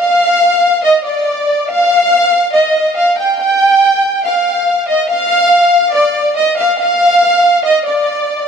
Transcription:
violin section
0.00 F5
0.84 D#5
1.05 D5
1.69 F5
2.54 D#5
2.96 F5
3.18 G5
3.39 G5
4.24 F5
4.88 D#5
5.09 F5
5.94 D5
6.37 D#5
6.58 F5
6.79 F5
7.65 D#5
7.86 D5

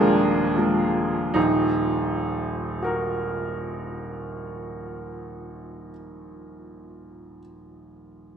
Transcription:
upright piano
Already playing: D#1 D#2 F3 G#3 A#3 D4 F4 G#4 A#4 D5
0.57 F3 G#3 A#3
1.34 D#1 A#1 D#4
2.82 F#4 A#4

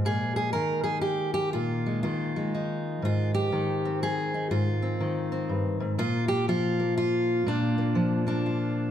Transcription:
steel-string acoustic guitar
Already playing: F3 G#3
0.05 A#2 G#4
0.36 G#4
0.53 D#3 A#4
0.84 G#4
1.01 G4
1.34 G4
1.53 A#2 F4
1.86 G#3
2.03 D#3 F4
2.36 G#3
2.55 D#4
3.02 G#2 F4
3.34 G4
3.52 D#3
3.85 C4
4.03 G#4
4.34 D#4
4.51 G#2 F4
4.82 C4
5.00 D#3
5.32 C4
5.49 G2
5.80 G#2
5.98 A#2 F4
6.28 G4
6.48 F3 F4
6.80 A#3
6.97 F4
7.46 A#2 D4
7.78 A#3
7.95 F3
8.27 A#3 D4
8.46 F4

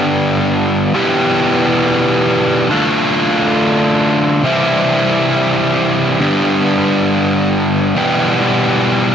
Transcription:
overdriven electric guitar
Already playing: G2 D3 G3 B3 D4 G4
0.94 E2 B2 E3 G3 B3 G4
2.69 D3 A3 D4 F4
4.44 C3 E3 G3 C4 E4
6.20 G2 D3 G3 B3 D4 G4
7.95 E2 B2 E3 G3 B3 G4

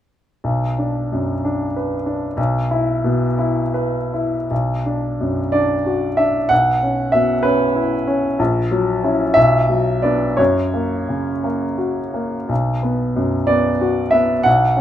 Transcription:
grand piano
0.44 B1
0.78 D4
1.12 F#2
1.45 D4
1.76 B4
2.06 D4
2.37 B1
2.71 E4
3.04 B2
3.39 E4
3.74 B4
4.14 E4
4.51 B1
4.86 D4
5.20 F#2
5.52 D4 D5
5.86 F#4
6.17 D4 E5
6.49 B1 F#5
6.83 C#4
7.12 B2 E5
7.43 C#4 B4
7.75 E4
8.07 C#4
8.39 A#1
8.71 F#3
9.03 C#4 E4
9.34 B1 E5
9.70 F#3
10.02 B3 D4 D5
10.37 F#2 C#5
10.74 A#3
11.09 C#3
11.44 A#3
11.78 F#4
12.14 A#3
12.49 B1
12.83 B3
13.16 F#2
13.47 B3 D5
13.81 F#4
14.11 B3 E5
14.43 B1 F#5
14.77 C#4

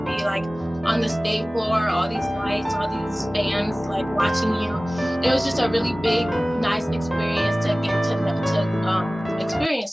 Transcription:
grand piano
0.06 E1 E2 C5
0.34 E3 G#3 B3
0.59 E1 E2
0.83 E3 G#3 B3 D5
1.09 E1 E2 E5
1.39 E3 G#3 B3
1.66 E1 E2
1.89 E3 G#3 B3 F5
2.15 C1 C2 G5
2.43 E3 A3 C4
2.65 C1 C2 A5
2.94 E3 A3 C4
3.19 C1 C2
3.46 E3 A3 C4
3.70 C1 C2
3.97 E3 A3 C4
4.20 F1 F2 C5
4.48 F3 A3 C4
4.74 F1 F2
4.98 F3 A3 C4 D5
5.24 B0 B1 E5
5.53 F3 A3 D4
5.80 B0 B1
6.06 F3 A3 D4 F5
6.28 B4 C5
6.34 E1 E2
6.60 E3 G#3 E4
6.87 E1 E2
7.11 E3 G#3 E4 C5
7.37 A1 A2 D5
7.65 E3 C4 E4
7.89 A1 A2 D5
8.18 E3 C4 E4
8.38 A2
8.43 A1 C#5
8.73 G3 A3 E4
9.00 A1 A2
9.25 G3 A3 E4 E5
9.52 D1 D2 F5

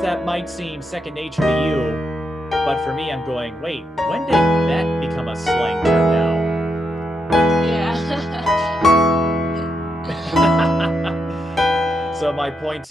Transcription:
grand piano
Already playing: C#2 A#3 E4 F#4 A#4 C#5 D#5 E5
1.38 D#2 A#3 D#4 D#5
1.43 G4
2.51 A#4 G5
3.98 C#5 A#5
4.30 E2 E3 G#3 B3 G#5
4.34 B4
5.46 A#4 F#5
5.82 E2 E3 G#3 B3 E5
5.87 G#4
7.30 E2 E3 G#3 B3 G#5
7.34 B4
8.46 D#5 B5
8.81 E2 E3 G#3 B3 C#6
8.86 E5
10.32 E2 E3 B3 C#4 B5
10.37 E5
11.57 B4 G5

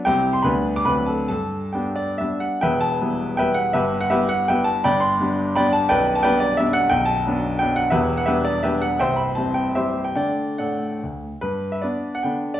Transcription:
grand piano
0.05 C2 G3 C4 E4 G4 G5
0.33 C6
0.42 D2 G3 B3 D4 B4 B5
0.76 D6
0.85 D2 F#3 C4 D4 B4 B5
1.06 A4 A5
1.28 G2 A4 A5
1.73 B3 D4 G4 G5
1.96 D5
2.18 G3 B3 D4 E5
2.40 F#5
2.61 E1 E2 B4 E5 G5
2.81 A5
3.01 G3 B3 E4
3.37 G3 B3 E4 B4 E5 G5
3.54 F#5
3.73 G1 G2 G4 B4 E5
4.01 F#5
4.10 G3 B3 E4 G4 B4 E5
4.29 F#5
4.48 G3 B3 E4 B4 E5 G5
4.64 A5
4.84 G1 G2 D5 G5 B5
5.00 C6
5.20 G3 B3 D4
5.56 G3 B3 D4 D5 G5 B5
5.73 A5
5.89 B0 B1 B4 D5 G5
6.15 A5
6.23 G3 B3 D4 B4 D5 G5
6.40 D5
6.57 G3 B3 D4 E5
6.73 F#5
6.90 B0 B1 G5
7.05 A5
7.26 F#3 B3 D4
7.59 F#3 B3 D4 G5
7.76 F#5
7.90 E1 E2 G4 B4 E5
8.17 F#5
8.26 G3 B3 D4 G4 B4 E5
8.45 D5
8.63 G3 B3 D4 G4 B4 E5
8.82 F#5
8.99 C1 C2 C5 E5 G5
9.16 B5
9.35 G3 C4 E4 A5
9.54 G5
9.75 G3 C4 E4 G4 C5 E5
10.04 G5
10.16 D3 A3 D4 D5 G5
10.58 A2 A4 D5 F#5
11.03 D2
11.41 G2 B4
11.72 E5
11.82 B3 D4 D5
12.15 F#5
12.23 D3 B3 D4 G5
12.54 D5

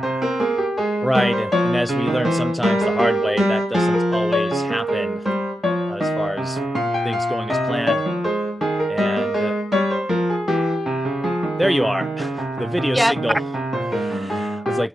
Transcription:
grand piano
0.03 C3 C5
0.22 C4 A#4
0.40 A#3 G#4
0.58 G4
0.77 G#3 G#4
1.15 G3 A#4
1.33 C5
1.52 F3 C#5
1.89 C#3
2.07 D#3
2.25 E3 C5
2.63 G3 A#4
2.81 G#3
2.99 A#3 G4
3.37 G3
3.74 F3 G#4
3.94 A#4
4.13 C5
4.32 C#5
4.51 C#3 G#4
4.70 A#3
4.88 G#3 A#4
5.25 G3 C5
5.63 F3 C#5
6.00 D#3 D#5
6.37 C3
6.56 C#3
6.75 A#2 F5
6.94 G5
7.13 F5
7.50 C3 D#5
7.69 C#3
7.87 D#3 C#5
8.06 F3
8.24 G#3 C5
8.61 D#3 G#4
8.80 A#4
8.98 G3 D#5
9.16 A#3
9.34 G#3
9.72 G3 C#5
9.91 C5
10.09 F3 A#4
10.30 G#4
10.48 E3 G4
10.86 C3
11.05 C#3
11.24 F3 G#4
11.43 D#3
11.62 C#3
11.81 C3
12.00 D#3
12.19 C#3
12.38 C3
12.58 A#2
12.77 C3
12.97 C#3
13.16 D#3
13.35 C#3
13.54 C3
13.73 A#2 C5
13.92 G#2 A#4
14.11 G2
14.30 G#2 G#4
14.66 A#2 G4

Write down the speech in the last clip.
Right. And as we learn sometimes the hard way, that doesn't always happen as far as things going as planned. And uh, there you are. the video yeah. signal. I was like,